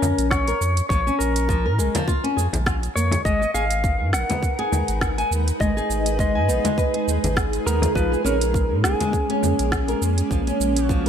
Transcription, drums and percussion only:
0.02 frame drum, cabasa
0.18 closed hi-hat, cabasa
0.31 kick, snare, cabasa
0.47 closed hi-hat, cabasa
0.62 cabasa
0.77 closed hi-hat, cabasa
0.90 kick, cabasa
1.07 cabasa
1.21 cabasa
1.36 closed hi-hat, cabasa
1.49 kick, cabasa
1.79 cabasa
1.95 closed hi-hat, frame drum, cabasa
2.08 kick, cabasa
2.24 closed hi-hat
2.38 cabasa
2.53 closed hi-hat, frame drum, cabasa
2.66 kick, snare, cabasa
2.83 closed hi-hat, cabasa
2.97 cabasa
3.11 closed hi-hat, frame drum, cabasa
3.25 kick, cabasa
3.42 cabasa
3.55 cabasa
3.71 closed hi-hat, cabasa
3.84 kick, cabasa
4.13 snare, cabasa
4.30 closed hi-hat, frame drum, cabasa
4.43 kick, cabasa
4.59 closed hi-hat
4.72 frame drum, cabasa
4.88 closed hi-hat, cabasa
5.01 kick, snare, cabasa
5.18 closed hi-hat, cabasa
5.32 cabasa
5.48 closed hi-hat, cabasa
5.60 kick, cabasa
5.78 cabasa
5.90 cabasa
6.06 closed hi-hat, cabasa
6.19 kick, cabasa
6.49 cabasa
6.65 closed hi-hat, frame drum, cabasa
6.78 kick, cabasa
6.94 closed hi-hat
7.08 cabasa
7.24 closed hi-hat, frame drum, cabasa
7.37 kick, snare, cabasa
7.53 closed hi-hat, cabasa
7.67 cabasa
7.82 closed hi-hat, frame drum, cabasa
7.95 kick, cabasa
8.13 cabasa
8.26 cabasa
8.41 closed hi-hat, cabasa
8.54 kick, cabasa
8.84 snare, cabasa
9.00 closed hi-hat, frame drum, cabasa
9.13 kick, cabasa
9.30 closed hi-hat
9.43 frame drum, cabasa
9.59 closed hi-hat, cabasa
9.72 kick, snare, cabasa
9.88 closed hi-hat, cabasa
10.02 cabasa
10.18 closed hi-hat, cabasa
10.31 kick, cabasa
10.47 closed hi-hat, cabasa
10.61 cabasa
10.76 closed hi-hat, cabasa
10.89 kick, cabasa

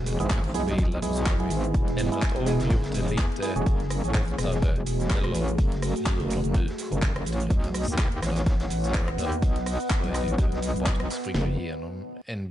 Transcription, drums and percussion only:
0.06 closed hi-hat, open hi-hat, shaker
0.20 closed hi-hat, shaker
0.29 kick, snare, clap, closed hi-hat, shaker
0.44 closed hi-hat
0.54 closed hi-hat, open hi-hat, shaker
0.68 snare, closed hi-hat, shaker
0.78 kick, closed hi-hat, shaker
0.92 closed hi-hat
1.02 closed hi-hat, open hi-hat, shaker
1.16 snare, closed hi-hat, shaker
1.26 kick, snare, clap, closed hi-hat, shaker
1.40 closed hi-hat
1.50 closed hi-hat, open hi-hat, shaker
1.64 closed hi-hat, shaker
1.74 kick, closed hi-hat, shaker
1.87 snare, closed hi-hat
1.98 open hi-hat, shaker
2.12 closed hi-hat, shaker
2.22 kick, snare, clap, closed hi-hat, shaker
2.36 closed hi-hat
2.46 snare, closed hi-hat, open hi-hat, shaker
2.59 snare, closed hi-hat, shaker
2.70 kick, snare, closed hi-hat, shaker
2.84 snare, closed hi-hat
2.94 snare, closed hi-hat, open hi-hat, shaker
3.08 closed hi-hat, shaker
3.18 kick, snare, clap, closed hi-hat, shaker
3.32 closed hi-hat
3.42 closed hi-hat, open hi-hat, shaker
3.56 closed hi-hat, shaker
3.66 kick, closed hi-hat, shaker
3.80 snare, closed hi-hat
3.90 cross-stick, closed hi-hat, open hi-hat, shaker
4.04 closed hi-hat, shaker
4.14 kick, snare, clap, closed hi-hat, shaker
4.28 closed hi-hat
4.38 cross-stick, closed hi-hat, open hi-hat, shaker
4.51 snare, closed hi-hat, shaker
4.62 kick, closed hi-hat, shaker
4.76 closed hi-hat
4.86 closed hi-hat, open hi-hat, shaker
5.00 snare, closed hi-hat, shaker
5.10 kick, snare, clap, closed hi-hat, shaker
5.24 cross-stick, closed hi-hat
5.34 closed hi-hat, open hi-hat, shaker
5.48 closed hi-hat, shaker
5.58 kick, closed hi-hat, shaker
5.72 snare, closed hi-hat
5.82 cross-stick, open hi-hat, shaker
5.96 closed hi-hat, shaker
6.06 kick, snare, clap, closed hi-hat, shaker
6.20 closed hi-hat
6.30 closed hi-hat, open hi-hat, shaker
6.44 closed hi-hat, shaker
6.54 kick, closed hi-hat, shaker
6.68 snare, closed hi-hat
6.78 snare, closed hi-hat, open hi-hat, shaker
6.92 closed hi-hat, shaker
7.02 kick, snare, clap, closed hi-hat, shaker
7.16 cross-stick, closed hi-hat
7.26 closed hi-hat, open hi-hat, shaker
7.40 closed hi-hat, shaker
7.50 kick, closed hi-hat, shaker
7.63 snare, closed hi-hat
7.74 cross-stick, closed hi-hat, open hi-hat, shaker
7.88 closed hi-hat, shaker
7.98 kick, snare, clap, closed hi-hat, shaker
8.12 closed hi-hat
8.22 cross-stick, snare, closed hi-hat, open hi-hat, shaker
8.36 snare, closed hi-hat, shaker
8.46 kick, snare, closed hi-hat, shaker
8.60 snare, closed hi-hat
8.70 closed hi-hat, open hi-hat, shaker
8.84 snare, closed hi-hat, shaker
8.94 kick, snare, clap, closed hi-hat, shaker
9.08 cross-stick, closed hi-hat
9.18 closed hi-hat, open hi-hat, shaker
9.32 closed hi-hat, shaker
9.42 kick, closed hi-hat, shaker
9.56 snare, closed hi-hat
9.66 cross-stick, open hi-hat, shaker
9.80 closed hi-hat, shaker
9.90 kick, snare, clap, closed hi-hat, shaker
10.03 closed hi-hat
10.14 cross-stick, closed hi-hat, open hi-hat, shaker
10.28 closed hi-hat, shaker
10.38 kick, closed hi-hat, shaker
10.52 snare, closed hi-hat
10.62 snare, closed hi-hat, open hi-hat, shaker
10.76 closed hi-hat, shaker
10.86 kick, snare, clap, closed hi-hat, shaker
11.00 cross-stick, closed hi-hat
11.10 snare, closed hi-hat, open hi-hat, shaker
11.23 closed hi-hat, shaker
11.34 snare

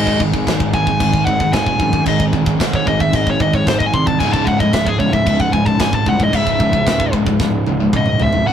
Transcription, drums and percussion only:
0.07 kick
0.20 kick
0.34 kick
0.47 kick, snare, china
0.60 kick
0.74 kick
0.87 kick
1.00 kick, china
1.13 kick
1.27 kick
1.40 kick
1.53 kick, snare, china
1.66 kick
1.80 kick
1.93 kick
2.06 kick, china
2.20 kick
2.33 kick
2.46 kick
2.60 kick, snare, china
2.73 kick
2.87 kick
3.00 kick
3.13 kick, china
3.27 kick
3.40 kick
3.54 kick
3.67 kick, snare, china
3.80 kick
3.94 kick
4.07 kick
4.20 kick, china
4.34 kick
4.47 kick
4.60 kick
4.73 kick, snare, china
4.87 kick
5.00 kick
5.13 kick
5.27 kick, china
5.40 kick
5.53 kick
5.66 kick
5.79 kick, snare, china
5.93 kick
6.06 kick
6.20 kick
6.33 kick, china
6.47 kick
6.60 kick
6.73 kick
6.87 kick, snare, china
7.00 kick
7.13 kick
7.26 kick
7.40 kick, snare
7.66 high tom
7.93 kick, mid tom
8.06 mid tom
8.20 floor tom
8.33 floor tom

